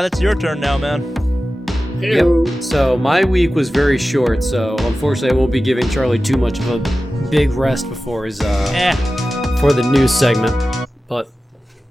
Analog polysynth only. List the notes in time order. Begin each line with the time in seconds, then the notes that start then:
0.13 F#3 B3 D#4 B4
0.90 F#3 B3 D#4 B4
1.68 F#3 B3 D#4 B4
2.20 F#3 B3 D#4 B4
2.97 F#3 B3 D#4 B4
3.75 F#3 B3 D#4 B4
4.27 G#3 B3 D#4 B4
5.04 G#3 B3 D#4 B4
5.82 G#3 B3 D#4 B4
6.34 F#3 A#3 C#4 A#4
7.11 F#3 A#3 C#4 A#4
7.63 F#3 A#3 C#4 A#4
8.40 F#3 B3 D#4 B4
9.18 F#3 B3 D#4 B4
9.96 F#3 B3 D#4 B4
10.47 F#3 B3 D#4 B4